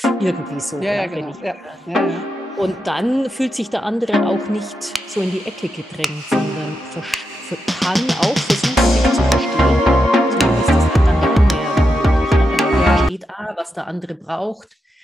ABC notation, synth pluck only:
X:1
M:4/4
L:1/8
Q:1/4=110
K:Bbdor
V:1 name="Synth pluck"
[B,CDF]6- [B,CDF] [B,DEG]- | [B,DEG]6- [B,DEG] [A,DEF]- | [A,DEF]6- [A,DEF] [C,A,CEG]- | [C,A,CEG]6- [C,A,CEG] z |
[B,CDF] [B,CDF] [B,CDF] [B,CDF] [B,CDF] [B,CDF] [B,CDF] [B,DEG]- | [B,DEG] [B,DEG] [B,DEG] [B,DEB] [B,DEG] [B,DEG] [B,DEG] [A,DEF] |]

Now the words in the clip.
irgendwie so. Ja, ja, genau. Ich, ja, Und dann fühlt sich der andere auch nicht so in die Ecke gedrängt, sondern kann auch versuchen, dich zu verstehen. Mhm. Zumindest ist halt dann eine Annäherung möglich, ne? weil man dann versteht, ah, was der andere braucht.